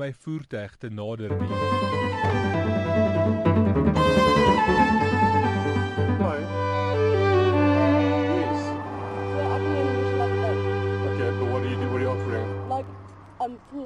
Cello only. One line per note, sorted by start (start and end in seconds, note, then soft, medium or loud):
1.29 1.34 G2 soft
1.40 1.44 G2 soft
1.50 1.54 G2 soft
1.60 1.65 G2 soft
1.71 1.76 G2 soft
1.82 1.86 G2 soft
1.92 1.96 G2 medium
2.03 2.07 G2 soft
2.23 2.27 G2 medium
2.34 2.38 G2 soft
2.44 2.48 G2 soft
2.54 2.59 G2 medium
2.65 2.69 G2 medium
2.75 2.79 G2 soft
2.85 2.90 G2 medium
2.96 3.00 G2 soft
3.06 3.10 G2 medium
3.15 3.20 G2 medium
3.25 3.30 G2 soft
3.46 3.50 G2 medium
3.56 3.60 G2 medium
3.66 3.70 G2 medium
3.75 3.79 D#2 medium
3.86 3.90 D#2 medium
3.95 4.00 D#2 medium
4.06 4.10 D#2 medium
4.15 4.20 D2 medium
4.26 4.30 D2 medium
4.36 4.40 D2 medium
4.47 4.51 D2 medium
4.68 4.72 D2 medium
4.78 4.83 D2 medium
4.89 4.94 D2 medium
5.00 5.05 G2 medium
5.11 5.16 G2 medium
5.22 5.27 G2 medium
5.33 5.37 G2 medium
5.44 5.48 G2 soft
5.54 5.59 G2 medium
5.65 5.69 G2 medium
5.76 5.80 G2 soft
5.97 6.01 G2 medium
6.08 6.13 G2 soft
6.19 6.24 G2 soft
6.30 8.64 G2 medium
8.91 12.45 G2 soft